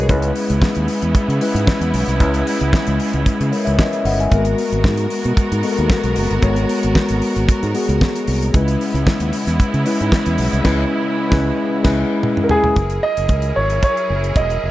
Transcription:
Already playing: G#3 F#4 G#4 A#4 B4 C#5 D#5
0.09 C#2 C#3 G#3 B3 C#4 E4 B4, kick, closed hi-hat
0.22 closed hi-hat
0.35 open hi-hat
0.50 C#2, closed hi-hat
0.62 kick, snare
0.75 D#2, closed hi-hat
0.88 open hi-hat
1.02 E2, closed hi-hat
1.15 kick, closed hi-hat
1.28 C#3, closed hi-hat
1.41 G#3 C#4 E4 B4, open hi-hat
1.55 G#2, closed hi-hat
1.67 kick, snare
1.81 E2, closed hi-hat
1.94 B1, open hi-hat
2.08 C2, closed hi-hat
2.19 C#2 G#3 C#4 E4 B4, kick, closed hi-hat
2.34 closed hi-hat
2.47 open hi-hat
2.61 C#2, closed hi-hat
2.73 kick, snare
2.87 C#2, closed hi-hat
3.00 open hi-hat
3.13 C#2, closed hi-hat
3.26 kick, closed hi-hat
3.40 C#3, closed hi-hat
3.52 A#4 C#5, open hi-hat
3.65 C#2 C#5 E5, closed hi-hat
3.79 B4 D#5, kick, snare
3.93 C#5 E5, closed hi-hat
4.05 G1 D#5 F#5, open hi-hat
4.20 E5 G#5, closed hi-hat
4.32 G#1 G#3 B3 F#4 A#4, kick, closed hi-hat
4.45 closed hi-hat
4.58 open hi-hat
4.72 G#1, closed hi-hat
4.84 G#2, kick, snare
4.97 closed hi-hat
5.10 open hi-hat
5.24 B2, closed hi-hat
5.37 muted fingered electric bass stroke, kick, closed hi-hat
5.52 G#2, closed hi-hat
5.63 G#3 B3 F#4 A4, open hi-hat
5.71 A#4
5.77 D#2, closed hi-hat
5.90 kick, snare
6.04 B1, closed hi-hat
6.16 F#1, open hi-hat
6.31 G1, closed hi-hat
6.42 G#1 G#3 B3 F#4 C#5, kick, closed hi-hat
6.56 closed hi-hat
6.69 open hi-hat
6.83 G#1, closed hi-hat
6.95 kick, snare
7.09 G#1, closed hi-hat
7.22 open hi-hat
7.36 G#1, closed hi-hat
7.49 kick, closed hi-hat
7.63 G#2, closed hi-hat
7.74 G#3 B3 F#4 G#4, open hi-hat
7.89 C#2, closed hi-hat
8.01 kick, snare
8.15 closed hi-hat
8.27 C2, open hi-hat
8.42 closed hi-hat
8.53 C#2 C#3 G#3 B3 C#4 E4 B4, kick, closed hi-hat
8.68 closed hi-hat
8.81 open hi-hat
8.94 C#2, closed hi-hat
9.07 kick, snare
9.20 D#2, closed hi-hat
9.33 open hi-hat
9.47 E2, snare, closed hi-hat
9.60 kick, closed hi-hat
9.74 C#3, closed hi-hat
9.86 G#3 C#4 E4 B4, open hi-hat
10.00 G#2, closed hi-hat
10.12 kick, snare
10.26 E2, closed hi-hat
10.38 B1, open hi-hat
10.53 C2, closed hi-hat
10.64 C#2 G#3 C#4 E4 B4, kick, snare, crash
11.30 C#2 G#3 C#4 E4 B4, kick, snare
11.83 C#2 G#3 C#4 E4 B4, kick, snare, crash
12.23 mid tom
12.37 mid tom
12.44 A#4
12.49 G#4, floor tom
12.64 floor tom
12.76 F#1 F#3 E4 G#4 A#4, kick, closed hi-hat
12.90 closed hi-hat
13.03 D#5
13.17 F#1, closed hi-hat
13.28 C#2, kick, closed hi-hat
13.42 closed hi-hat
13.56 G#1 C#5
13.70 closed hi-hat
13.83 C#5, kick, closed hi-hat
13.97 closed hi-hat
14.10 F#1
14.24 closed hi-hat
14.36 E1 D#5, kick, closed hi-hat
14.50 closed hi-hat
14.63 F1

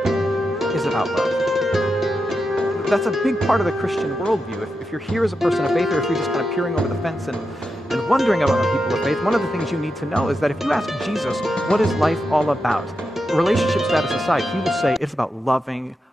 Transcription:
Already playing: C5 D5
0.03 G4, riq, frame drum
0.61 A#4, riq, frame drum
0.70 A#4
0.78 A#4
0.84 A#4
0.89 A#4, riq, frame drum
0.99 A#4
1.04 A#4
1.17 C5, riq, frame drum
1.25 C5
1.31 C5
1.40 C5
1.47 C5
1.55 C5
1.61 A#4 C5
1.73 G#4, riq, frame drum
1.81 G4
1.89 G#4
2.02 G4
2.29 G4, riq, frame drum
2.57 riq, frame drum
2.71 G#4
2.84 G4, riq, frame drum
3.13 G#4
3.41 G4, riq, frame drum
3.70 riq
3.97 riq, frame drum
4.25 riq, frame drum
4.52 riq, frame drum
4.81 riq
5.08 riq, frame drum
5.41 F4
5.52 G4
5.65 riq, frame drum
5.69 F4
5.79 G4
5.91 G#4, riq, frame drum
6.03 A#4
6.15 G#4
6.21 riq, frame drum
6.34 G4
6.77 riq, frame drum
7.06 riq
7.33 riq, frame drum
7.62 riq, frame drum
7.90 A#4, riq, frame drum
8.19 C5
8.46 C5, riq, frame drum
8.63 A#4
8.74 riq
8.90 G#4
8.96 A#4
9.02 G#4, riq, frame drum
9.31 G4, riq, frame drum
9.59 riq, frame drum
10.16 riq, frame drum
10.61 D#5
10.72 riq, frame drum
10.88 D5
11.01 riq, frame drum
11.15 C5
11.28 riq, frame drum
11.43 A#4, riq
11.57 riq
11.70 riq
11.84 riq, frame drum
11.90 G#4
12.03 G4
12.14 riq
12.41 riq, frame drum
12.70 riq, frame drum
12.99 riq, frame drum
13.16 A#4
13.29 C5
13.46 D5
13.54 C5, riq, frame drum
13.69 D5
13.79 D#5, riq
13.89 F5
13.96 G5
14.10 G#5, riq, frame drum
14.38 G5, riq, frame drum
14.66 F5, riq, frame drum

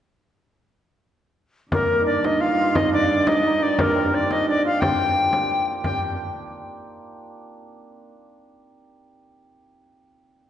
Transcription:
1.72 G2 A#3 A#4, frame drum
1.84 A#3
1.89 frame drum
1.95 A#3
2.01 D#4
2.06 D4 D5, frame drum
2.24 D#4 D#5, frame drum
2.40 F4 F5, frame drum
2.50 F4
2.61 F4
2.74 D#4 D#5, frame drum
2.92 D4 D5, frame drum
3.10 frame drum
3.26 D#4 D#5, frame drum
3.44 D#4, frame drum
3.61 D4 D5
3.79 A#3 A#4, frame drum
3.95 C4, frame drum
4.08 D#4
4.13 D4 D5, frame drum
4.30 D#4 D#5, frame drum
4.48 D4 D5, frame drum
4.65 F4 F5
4.81 G4 G5, frame drum
5.33 frame drum
5.50 frame drum
5.67 frame drum
5.84 G4 G5, frame drum

